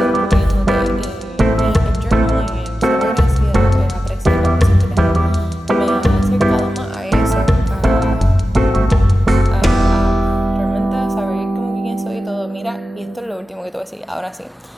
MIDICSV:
0, 0, Header, 1, 5, 480
1, 0, Start_track
1, 0, Key_signature, 1, "minor"
1, 0, Tempo, 715990
1, 694, Time_signature, 4, 2, 24, 8
1, 9296, End_track
2, 0, Start_track
2, 0, Title_t, "Upright piano"
2, 0, Program_c, 0, 0
2, 0, Note_on_c, 0, 59, 100
2, 0, Note_on_c, 0, 64, 85
2, 0, Note_on_c, 0, 67, 85
2, 0, Note_on_c, 0, 71, 109
2, 118, Note_off_c, 0, 59, 0
2, 119, Note_off_c, 0, 64, 0
2, 121, Note_off_c, 0, 67, 0
2, 122, Note_off_c, 0, 71, 0
2, 452, Note_on_c, 0, 59, 90
2, 456, Note_on_c, 0, 64, 84
2, 458, Note_on_c, 0, 67, 71
2, 461, Note_on_c, 0, 71, 102
2, 598, Note_off_c, 0, 59, 0
2, 600, Note_off_c, 0, 64, 0
2, 601, Note_off_c, 0, 67, 0
2, 603, Note_off_c, 0, 71, 0
2, 934, Note_on_c, 0, 60, 81
2, 938, Note_on_c, 0, 64, 77
2, 940, Note_on_c, 0, 69, 82
2, 943, Note_on_c, 0, 72, 102
2, 1079, Note_off_c, 0, 60, 0
2, 1081, Note_off_c, 0, 64, 0
2, 1082, Note_off_c, 0, 69, 0
2, 1084, Note_off_c, 0, 72, 0
2, 1413, Note_on_c, 0, 60, 76
2, 1417, Note_on_c, 0, 64, 83
2, 1420, Note_on_c, 0, 69, 73
2, 1422, Note_on_c, 0, 72, 99
2, 1532, Note_off_c, 0, 69, 0
2, 1532, Note_off_c, 0, 72, 0
2, 1542, Note_on_c, 0, 69, 25
2, 1542, Note_on_c, 0, 72, 25
2, 1559, Note_off_c, 0, 60, 0
2, 1561, Note_off_c, 0, 64, 0
2, 1587, Note_off_c, 0, 69, 0
2, 1587, Note_off_c, 0, 72, 0
2, 1894, Note_on_c, 0, 60, 88
2, 1897, Note_on_c, 0, 66, 86
2, 1900, Note_on_c, 0, 69, 79
2, 1902, Note_on_c, 0, 72, 103
2, 2040, Note_off_c, 0, 60, 0
2, 2041, Note_off_c, 0, 66, 0
2, 2043, Note_off_c, 0, 69, 0
2, 2044, Note_off_c, 0, 72, 0
2, 2373, Note_on_c, 0, 60, 90
2, 2375, Note_on_c, 0, 66, 72
2, 2379, Note_on_c, 0, 69, 80
2, 2380, Note_on_c, 0, 72, 95
2, 2520, Note_off_c, 0, 60, 0
2, 2521, Note_off_c, 0, 66, 0
2, 2522, Note_off_c, 0, 69, 0
2, 2523, Note_off_c, 0, 72, 0
2, 2853, Note_on_c, 0, 59, 91
2, 2856, Note_on_c, 0, 64, 87
2, 2859, Note_on_c, 0, 67, 81
2, 2862, Note_on_c, 0, 71, 100
2, 3000, Note_off_c, 0, 59, 0
2, 3001, Note_off_c, 0, 64, 0
2, 3003, Note_off_c, 0, 67, 0
2, 3004, Note_off_c, 0, 71, 0
2, 3335, Note_on_c, 0, 59, 80
2, 3338, Note_on_c, 0, 64, 79
2, 3340, Note_on_c, 0, 67, 77
2, 3343, Note_on_c, 0, 71, 99
2, 3453, Note_off_c, 0, 71, 0
2, 3454, Note_off_c, 0, 67, 0
2, 3463, Note_on_c, 0, 71, 27
2, 3464, Note_on_c, 0, 67, 26
2, 3481, Note_off_c, 0, 59, 0
2, 3482, Note_off_c, 0, 64, 0
2, 3508, Note_off_c, 0, 67, 0
2, 3508, Note_off_c, 0, 71, 0
2, 3815, Note_on_c, 0, 59, 89
2, 3818, Note_on_c, 0, 64, 84
2, 3820, Note_on_c, 0, 67, 84
2, 3823, Note_on_c, 0, 71, 101
2, 3961, Note_off_c, 0, 59, 0
2, 3963, Note_off_c, 0, 64, 0
2, 3963, Note_off_c, 0, 67, 0
2, 3965, Note_off_c, 0, 71, 0
2, 4294, Note_on_c, 0, 59, 94
2, 4297, Note_on_c, 0, 64, 77
2, 4300, Note_on_c, 0, 67, 83
2, 4302, Note_on_c, 0, 71, 88
2, 4441, Note_off_c, 0, 59, 0
2, 4442, Note_off_c, 0, 64, 0
2, 4444, Note_off_c, 0, 67, 0
2, 4445, Note_off_c, 0, 71, 0
2, 4775, Note_on_c, 0, 60, 89
2, 4778, Note_on_c, 0, 64, 76
2, 4781, Note_on_c, 0, 69, 82
2, 4784, Note_on_c, 0, 72, 94
2, 4921, Note_off_c, 0, 60, 0
2, 4923, Note_off_c, 0, 64, 0
2, 4924, Note_off_c, 0, 69, 0
2, 4926, Note_off_c, 0, 72, 0
2, 5256, Note_on_c, 0, 60, 88
2, 5258, Note_on_c, 0, 64, 79
2, 5262, Note_on_c, 0, 69, 72
2, 5264, Note_on_c, 0, 72, 98
2, 5374, Note_off_c, 0, 72, 0
2, 5375, Note_off_c, 0, 69, 0
2, 5384, Note_on_c, 0, 72, 25
2, 5385, Note_on_c, 0, 69, 24
2, 5401, Note_off_c, 0, 60, 0
2, 5403, Note_off_c, 0, 64, 0
2, 5429, Note_off_c, 0, 69, 0
2, 5429, Note_off_c, 0, 72, 0
2, 5737, Note_on_c, 0, 60, 83
2, 5741, Note_on_c, 0, 66, 82
2, 5742, Note_on_c, 0, 69, 81
2, 5745, Note_on_c, 0, 72, 95
2, 5882, Note_off_c, 0, 60, 0
2, 5884, Note_off_c, 0, 66, 0
2, 5885, Note_off_c, 0, 69, 0
2, 5886, Note_off_c, 0, 72, 0
2, 6216, Note_on_c, 0, 60, 82
2, 6218, Note_on_c, 0, 66, 66
2, 6222, Note_on_c, 0, 69, 80
2, 6224, Note_on_c, 0, 72, 92
2, 6361, Note_off_c, 0, 60, 0
2, 6362, Note_off_c, 0, 66, 0
2, 6364, Note_off_c, 0, 69, 0
2, 6366, Note_off_c, 0, 72, 0
2, 6456, Note_on_c, 0, 59, 73
2, 6458, Note_on_c, 0, 64, 74
2, 6460, Note_on_c, 0, 67, 67
2, 6462, Note_on_c, 0, 71, 86
2, 8773, Note_off_c, 0, 59, 0
2, 8775, Note_off_c, 0, 64, 0
2, 8778, Note_off_c, 0, 67, 0
2, 8780, Note_off_c, 0, 71, 0
2, 9296, End_track
3, 0, Start_track
3, 0, Title_t, "Clean electric guitar"
3, 0, Program_c, 1, 27
3, 93, Note_on_c, 1, 67, 63
3, 99, Note_on_c, 1, 64, 59
3, 102, Note_on_c, 1, 59, 58
3, 103, Note_on_c, 1, 55, 55
3, 157, Note_off_c, 1, 67, 0
3, 160, Note_off_c, 1, 64, 0
3, 161, Note_off_c, 1, 59, 0
3, 162, Note_off_c, 1, 55, 0
3, 451, Note_on_c, 1, 55, 92
3, 454, Note_on_c, 1, 59, 99
3, 458, Note_on_c, 1, 64, 92
3, 462, Note_on_c, 1, 67, 101
3, 537, Note_off_c, 1, 55, 0
3, 539, Note_off_c, 1, 59, 0
3, 540, Note_off_c, 1, 64, 0
3, 542, Note_off_c, 1, 67, 0
3, 933, Note_on_c, 1, 57, 88
3, 937, Note_on_c, 1, 60, 98
3, 939, Note_on_c, 1, 64, 98
3, 942, Note_on_c, 1, 69, 97
3, 1018, Note_off_c, 1, 57, 0
3, 1020, Note_off_c, 1, 60, 0
3, 1021, Note_off_c, 1, 64, 0
3, 1022, Note_off_c, 1, 69, 0
3, 1059, Note_on_c, 1, 69, 72
3, 1063, Note_on_c, 1, 64, 70
3, 1066, Note_on_c, 1, 60, 50
3, 1070, Note_on_c, 1, 57, 53
3, 1120, Note_off_c, 1, 69, 0
3, 1123, Note_off_c, 1, 64, 0
3, 1124, Note_off_c, 1, 60, 0
3, 1126, Note_off_c, 1, 57, 0
3, 1417, Note_on_c, 1, 57, 96
3, 1421, Note_on_c, 1, 60, 86
3, 1423, Note_on_c, 1, 64, 85
3, 1425, Note_on_c, 1, 69, 95
3, 1500, Note_off_c, 1, 57, 0
3, 1502, Note_off_c, 1, 60, 0
3, 1504, Note_off_c, 1, 64, 0
3, 1505, Note_off_c, 1, 69, 0
3, 1537, Note_on_c, 1, 69, 63
3, 1540, Note_on_c, 1, 64, 53
3, 1545, Note_on_c, 1, 60, 58
3, 1546, Note_on_c, 1, 57, 48
3, 1600, Note_off_c, 1, 69, 0
3, 1601, Note_off_c, 1, 64, 0
3, 1604, Note_off_c, 1, 57, 0
3, 1604, Note_off_c, 1, 60, 0
3, 1892, Note_on_c, 1, 57, 76
3, 1895, Note_on_c, 1, 60, 81
3, 1899, Note_on_c, 1, 66, 93
3, 1900, Note_on_c, 1, 69, 101
3, 1978, Note_off_c, 1, 57, 0
3, 1980, Note_off_c, 1, 60, 0
3, 1982, Note_off_c, 1, 66, 0
3, 1982, Note_off_c, 1, 69, 0
3, 2020, Note_on_c, 1, 69, 83
3, 2023, Note_on_c, 1, 66, 66
3, 2027, Note_on_c, 1, 60, 65
3, 2030, Note_on_c, 1, 57, 57
3, 2082, Note_off_c, 1, 69, 0
3, 2083, Note_off_c, 1, 66, 0
3, 2085, Note_off_c, 1, 60, 0
3, 2086, Note_off_c, 1, 57, 0
3, 2375, Note_on_c, 1, 57, 76
3, 2378, Note_on_c, 1, 60, 81
3, 2381, Note_on_c, 1, 66, 86
3, 2385, Note_on_c, 1, 69, 91
3, 2460, Note_off_c, 1, 57, 0
3, 2461, Note_off_c, 1, 60, 0
3, 2463, Note_off_c, 1, 66, 0
3, 2465, Note_off_c, 1, 69, 0
3, 2853, Note_on_c, 1, 55, 86
3, 2859, Note_on_c, 1, 59, 98
3, 2862, Note_on_c, 1, 64, 93
3, 2863, Note_on_c, 1, 67, 91
3, 2939, Note_off_c, 1, 55, 0
3, 2942, Note_off_c, 1, 59, 0
3, 2943, Note_off_c, 1, 64, 0
3, 2944, Note_off_c, 1, 67, 0
3, 2980, Note_on_c, 1, 67, 63
3, 2983, Note_on_c, 1, 64, 50
3, 2988, Note_on_c, 1, 59, 60
3, 2989, Note_on_c, 1, 55, 47
3, 3042, Note_off_c, 1, 67, 0
3, 3043, Note_off_c, 1, 64, 0
3, 3045, Note_off_c, 1, 59, 0
3, 3046, Note_off_c, 1, 55, 0
3, 3334, Note_on_c, 1, 55, 85
3, 3337, Note_on_c, 1, 59, 75
3, 3340, Note_on_c, 1, 64, 90
3, 3342, Note_on_c, 1, 67, 89
3, 3420, Note_off_c, 1, 55, 0
3, 3421, Note_off_c, 1, 59, 0
3, 3423, Note_off_c, 1, 64, 0
3, 3423, Note_off_c, 1, 67, 0
3, 3458, Note_on_c, 1, 67, 61
3, 3461, Note_on_c, 1, 64, 55
3, 3464, Note_on_c, 1, 59, 56
3, 3466, Note_on_c, 1, 55, 46
3, 3521, Note_off_c, 1, 67, 0
3, 3522, Note_off_c, 1, 64, 0
3, 3524, Note_off_c, 1, 59, 0
3, 3525, Note_off_c, 1, 55, 0
3, 3817, Note_on_c, 1, 55, 77
3, 3819, Note_on_c, 1, 59, 89
3, 3821, Note_on_c, 1, 64, 92
3, 3824, Note_on_c, 1, 67, 98
3, 3901, Note_off_c, 1, 55, 0
3, 3902, Note_off_c, 1, 59, 0
3, 3903, Note_off_c, 1, 64, 0
3, 3905, Note_off_c, 1, 67, 0
3, 3941, Note_on_c, 1, 67, 73
3, 3943, Note_on_c, 1, 64, 64
3, 3946, Note_on_c, 1, 59, 52
3, 3948, Note_on_c, 1, 55, 59
3, 4002, Note_off_c, 1, 67, 0
3, 4004, Note_off_c, 1, 64, 0
3, 4005, Note_off_c, 1, 59, 0
3, 4006, Note_off_c, 1, 55, 0
3, 4294, Note_on_c, 1, 55, 79
3, 4298, Note_on_c, 1, 59, 87
3, 4299, Note_on_c, 1, 64, 80
3, 4303, Note_on_c, 1, 67, 89
3, 4380, Note_off_c, 1, 55, 0
3, 4382, Note_off_c, 1, 59, 0
3, 4382, Note_off_c, 1, 64, 0
3, 4384, Note_off_c, 1, 67, 0
3, 4773, Note_on_c, 1, 57, 76
3, 4777, Note_on_c, 1, 60, 78
3, 4777, Note_on_c, 1, 64, 90
3, 4780, Note_on_c, 1, 69, 90
3, 4859, Note_off_c, 1, 57, 0
3, 4861, Note_off_c, 1, 60, 0
3, 4861, Note_off_c, 1, 64, 0
3, 4863, Note_off_c, 1, 69, 0
3, 4899, Note_on_c, 1, 69, 64
3, 4903, Note_on_c, 1, 64, 62
3, 4906, Note_on_c, 1, 60, 63
3, 4908, Note_on_c, 1, 57, 53
3, 4961, Note_off_c, 1, 69, 0
3, 4963, Note_off_c, 1, 64, 0
3, 4965, Note_off_c, 1, 60, 0
3, 4966, Note_off_c, 1, 57, 0
3, 5252, Note_on_c, 1, 57, 82
3, 5254, Note_on_c, 1, 60, 82
3, 5257, Note_on_c, 1, 64, 73
3, 5261, Note_on_c, 1, 69, 83
3, 5339, Note_off_c, 1, 57, 0
3, 5340, Note_off_c, 1, 60, 0
3, 5341, Note_off_c, 1, 64, 0
3, 5343, Note_off_c, 1, 69, 0
3, 5376, Note_on_c, 1, 69, 65
3, 5380, Note_on_c, 1, 64, 62
3, 5382, Note_on_c, 1, 60, 57
3, 5385, Note_on_c, 1, 57, 55
3, 5440, Note_off_c, 1, 69, 0
3, 5442, Note_off_c, 1, 64, 0
3, 5443, Note_off_c, 1, 60, 0
3, 5444, Note_off_c, 1, 57, 0
3, 5734, Note_on_c, 1, 57, 84
3, 5735, Note_on_c, 1, 60, 82
3, 5739, Note_on_c, 1, 66, 78
3, 5743, Note_on_c, 1, 69, 101
3, 5820, Note_off_c, 1, 57, 0
3, 5820, Note_off_c, 1, 60, 0
3, 5822, Note_off_c, 1, 66, 0
3, 5824, Note_off_c, 1, 69, 0
3, 5857, Note_on_c, 1, 69, 71
3, 5863, Note_on_c, 1, 66, 72
3, 5865, Note_on_c, 1, 60, 61
3, 5868, Note_on_c, 1, 57, 59
3, 5920, Note_off_c, 1, 69, 0
3, 5923, Note_off_c, 1, 66, 0
3, 5924, Note_off_c, 1, 60, 0
3, 5926, Note_off_c, 1, 57, 0
3, 6214, Note_on_c, 1, 57, 82
3, 6218, Note_on_c, 1, 60, 94
3, 6220, Note_on_c, 1, 66, 91
3, 6223, Note_on_c, 1, 69, 104
3, 6300, Note_off_c, 1, 57, 0
3, 6301, Note_off_c, 1, 60, 0
3, 6303, Note_off_c, 1, 66, 0
3, 6304, Note_off_c, 1, 69, 0
3, 6449, Note_on_c, 1, 55, 69
3, 6462, Note_on_c, 1, 59, 73
3, 6472, Note_on_c, 1, 64, 77
3, 6482, Note_on_c, 1, 67, 89
3, 8795, Note_off_c, 1, 55, 0
3, 8808, Note_off_c, 1, 59, 0
3, 8818, Note_off_c, 1, 64, 0
3, 8828, Note_off_c, 1, 67, 0
3, 9296, End_track
4, 0, Start_track
4, 0, Title_t, "Fingered electric bass"
4, 0, Program_c, 2, 33
4, 216, Note_on_c, 2, 31, 90
4, 424, Note_off_c, 2, 31, 0
4, 941, Note_on_c, 2, 33, 91
4, 1147, Note_off_c, 2, 33, 0
4, 1177, Note_on_c, 2, 35, 87
4, 1285, Note_off_c, 2, 35, 0
4, 1422, Note_on_c, 2, 33, 99
4, 1628, Note_off_c, 2, 33, 0
4, 2136, Note_on_c, 2, 36, 86
4, 2345, Note_off_c, 2, 36, 0
4, 2382, Note_on_c, 2, 30, 87
4, 2589, Note_off_c, 2, 30, 0
4, 2863, Note_on_c, 2, 40, 92
4, 3069, Note_off_c, 2, 40, 0
4, 3097, Note_on_c, 2, 42, 88
4, 3205, Note_off_c, 2, 42, 0
4, 3341, Note_on_c, 2, 40, 85
4, 3548, Note_off_c, 2, 40, 0
4, 4058, Note_on_c, 2, 43, 85
4, 4267, Note_off_c, 2, 43, 0
4, 4783, Note_on_c, 2, 33, 88
4, 4990, Note_off_c, 2, 33, 0
4, 5020, Note_on_c, 2, 35, 82
4, 5127, Note_off_c, 2, 35, 0
4, 5263, Note_on_c, 2, 33, 93
4, 5469, Note_off_c, 2, 33, 0
4, 5503, Note_on_c, 2, 30, 109
4, 5608, Note_off_c, 2, 30, 0
4, 5744, Note_on_c, 2, 33, 88
4, 5849, Note_off_c, 2, 33, 0
4, 5870, Note_on_c, 2, 31, 88
4, 5966, Note_off_c, 2, 31, 0
4, 5979, Note_on_c, 2, 30, 94
4, 6187, Note_off_c, 2, 30, 0
4, 6224, Note_on_c, 2, 30, 87
4, 6430, Note_off_c, 2, 30, 0
4, 6465, Note_on_c, 2, 28, 91
4, 8783, Note_off_c, 2, 28, 0
4, 9296, End_track
5, 0, Start_track
5, 0, Title_t, "Drums"
5, 101, Note_on_c, 9, 42, 44
5, 168, Note_off_c, 9, 42, 0
5, 206, Note_on_c, 9, 42, 82
5, 214, Note_on_c, 9, 36, 116
5, 218, Note_on_c, 9, 37, 104
5, 273, Note_off_c, 9, 42, 0
5, 281, Note_off_c, 9, 36, 0
5, 285, Note_off_c, 9, 37, 0
5, 336, Note_on_c, 9, 42, 56
5, 403, Note_off_c, 9, 42, 0
5, 456, Note_on_c, 9, 37, 65
5, 456, Note_on_c, 9, 42, 73
5, 523, Note_off_c, 9, 37, 0
5, 523, Note_off_c, 9, 42, 0
5, 578, Note_on_c, 9, 42, 47
5, 645, Note_off_c, 9, 42, 0
5, 694, Note_on_c, 9, 42, 106
5, 761, Note_off_c, 9, 42, 0
5, 814, Note_on_c, 9, 42, 46
5, 881, Note_off_c, 9, 42, 0
5, 933, Note_on_c, 9, 42, 76
5, 1000, Note_off_c, 9, 42, 0
5, 1065, Note_on_c, 9, 42, 60
5, 1132, Note_off_c, 9, 42, 0
5, 1172, Note_on_c, 9, 42, 89
5, 1174, Note_on_c, 9, 36, 103
5, 1176, Note_on_c, 9, 37, 109
5, 1239, Note_off_c, 9, 42, 0
5, 1241, Note_off_c, 9, 36, 0
5, 1243, Note_off_c, 9, 37, 0
5, 1306, Note_on_c, 9, 42, 61
5, 1373, Note_off_c, 9, 42, 0
5, 1413, Note_on_c, 9, 42, 62
5, 1480, Note_off_c, 9, 42, 0
5, 1535, Note_on_c, 9, 42, 47
5, 1602, Note_off_c, 9, 42, 0
5, 1662, Note_on_c, 9, 42, 67
5, 1729, Note_off_c, 9, 42, 0
5, 1783, Note_on_c, 9, 42, 55
5, 1850, Note_off_c, 9, 42, 0
5, 1886, Note_on_c, 9, 42, 64
5, 1953, Note_off_c, 9, 42, 0
5, 2020, Note_on_c, 9, 42, 46
5, 2087, Note_off_c, 9, 42, 0
5, 2124, Note_on_c, 9, 42, 76
5, 2134, Note_on_c, 9, 36, 104
5, 2136, Note_on_c, 9, 37, 99
5, 2191, Note_off_c, 9, 42, 0
5, 2201, Note_off_c, 9, 36, 0
5, 2204, Note_off_c, 9, 37, 0
5, 2255, Note_on_c, 9, 42, 57
5, 2322, Note_off_c, 9, 42, 0
5, 2377, Note_on_c, 9, 37, 63
5, 2377, Note_on_c, 9, 42, 77
5, 2444, Note_off_c, 9, 37, 0
5, 2444, Note_off_c, 9, 42, 0
5, 2497, Note_on_c, 9, 42, 53
5, 2564, Note_off_c, 9, 42, 0
5, 2613, Note_on_c, 9, 42, 94
5, 2680, Note_off_c, 9, 42, 0
5, 2732, Note_on_c, 9, 42, 44
5, 2799, Note_off_c, 9, 42, 0
5, 2851, Note_on_c, 9, 42, 73
5, 2918, Note_off_c, 9, 42, 0
5, 2983, Note_on_c, 9, 42, 59
5, 3050, Note_off_c, 9, 42, 0
5, 3090, Note_on_c, 9, 42, 87
5, 3094, Note_on_c, 9, 36, 99
5, 3094, Note_on_c, 9, 37, 123
5, 3157, Note_off_c, 9, 42, 0
5, 3161, Note_off_c, 9, 36, 0
5, 3161, Note_off_c, 9, 37, 0
5, 3222, Note_on_c, 9, 42, 55
5, 3289, Note_off_c, 9, 42, 0
5, 3330, Note_on_c, 9, 42, 70
5, 3397, Note_off_c, 9, 42, 0
5, 3453, Note_on_c, 9, 42, 46
5, 3520, Note_off_c, 9, 42, 0
5, 3582, Note_on_c, 9, 42, 72
5, 3649, Note_off_c, 9, 42, 0
5, 3700, Note_on_c, 9, 42, 50
5, 3768, Note_off_c, 9, 42, 0
5, 3808, Note_on_c, 9, 42, 65
5, 3875, Note_off_c, 9, 42, 0
5, 3942, Note_on_c, 9, 42, 41
5, 4009, Note_off_c, 9, 42, 0
5, 4045, Note_on_c, 9, 42, 71
5, 4055, Note_on_c, 9, 36, 109
5, 4057, Note_on_c, 9, 37, 112
5, 4112, Note_off_c, 9, 42, 0
5, 4122, Note_off_c, 9, 36, 0
5, 4124, Note_off_c, 9, 37, 0
5, 4174, Note_on_c, 9, 42, 53
5, 4241, Note_off_c, 9, 42, 0
5, 4296, Note_on_c, 9, 42, 70
5, 4297, Note_on_c, 9, 37, 58
5, 4364, Note_off_c, 9, 37, 0
5, 4364, Note_off_c, 9, 42, 0
5, 4417, Note_on_c, 9, 42, 49
5, 4484, Note_off_c, 9, 42, 0
5, 4532, Note_on_c, 9, 42, 103
5, 4599, Note_off_c, 9, 42, 0
5, 4652, Note_on_c, 9, 42, 44
5, 4719, Note_off_c, 9, 42, 0
5, 4773, Note_on_c, 9, 42, 74
5, 4840, Note_off_c, 9, 42, 0
5, 4907, Note_on_c, 9, 42, 57
5, 4974, Note_off_c, 9, 42, 0
5, 5015, Note_on_c, 9, 36, 120
5, 5015, Note_on_c, 9, 42, 77
5, 5019, Note_on_c, 9, 37, 105
5, 5082, Note_off_c, 9, 42, 0
5, 5083, Note_off_c, 9, 36, 0
5, 5086, Note_off_c, 9, 37, 0
5, 5143, Note_on_c, 9, 42, 50
5, 5210, Note_off_c, 9, 42, 0
5, 5254, Note_on_c, 9, 42, 68
5, 5321, Note_off_c, 9, 42, 0
5, 5378, Note_on_c, 9, 42, 43
5, 5445, Note_off_c, 9, 42, 0
5, 5506, Note_on_c, 9, 42, 69
5, 5574, Note_off_c, 9, 42, 0
5, 5628, Note_on_c, 9, 42, 54
5, 5695, Note_off_c, 9, 42, 0
5, 5731, Note_on_c, 9, 42, 69
5, 5798, Note_off_c, 9, 42, 0
5, 5865, Note_on_c, 9, 42, 47
5, 5933, Note_off_c, 9, 42, 0
5, 5969, Note_on_c, 9, 42, 73
5, 5977, Note_on_c, 9, 36, 105
5, 5981, Note_on_c, 9, 37, 93
5, 6036, Note_off_c, 9, 42, 0
5, 6044, Note_off_c, 9, 36, 0
5, 6048, Note_off_c, 9, 37, 0
5, 6098, Note_on_c, 9, 42, 55
5, 6165, Note_off_c, 9, 42, 0
5, 6220, Note_on_c, 9, 46, 69
5, 6221, Note_on_c, 9, 37, 62
5, 6287, Note_off_c, 9, 46, 0
5, 6288, Note_off_c, 9, 37, 0
5, 6340, Note_on_c, 9, 42, 48
5, 6407, Note_off_c, 9, 42, 0
5, 6459, Note_on_c, 9, 49, 81
5, 6461, Note_on_c, 9, 38, 108
5, 6526, Note_off_c, 9, 49, 0
5, 6528, Note_off_c, 9, 38, 0
5, 9296, End_track
0, 0, End_of_file